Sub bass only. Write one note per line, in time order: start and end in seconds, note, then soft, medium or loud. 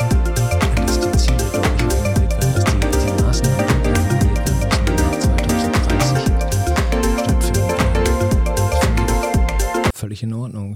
0.11 0.20 A#1 loud
0.36 0.45 A#2 loud
0.51 0.58 F2 loud
0.88 0.97 A#1 loud
1.13 1.45 A#1 loud
1.79 1.86 A#2 medium
1.90 1.99 C2 medium
2.05 2.12 G2 loud
2.16 2.25 C2 medium
2.42 2.51 C3 loud
2.56 2.63 G2 loud
2.93 3.02 C2 loud
3.44 3.53 C3 medium
3.70 3.79 C3 medium
3.95 4.04 F2 loud
4.10 4.17 C3 medium
4.21 4.30 C2 loud
4.47 4.56 C3 loud
4.61 4.68 G2 medium
4.98 5.07 C2 loud
6.00 6.18 C3 loud
6.26 6.35 G1 medium
6.52 6.61 G2 loud
6.67 6.73 D2 medium
7.03 7.12 G1 loud
7.54 7.63 G2 medium
7.80 7.89 G2 medium
8.06 8.15 C2 loud
8.20 8.27 G2 medium
8.31 8.40 G1 loud
8.57 8.66 G2 loud
8.72 8.78 D2 medium
9.08 9.17 G1 loud
9.34 9.65 G1 loud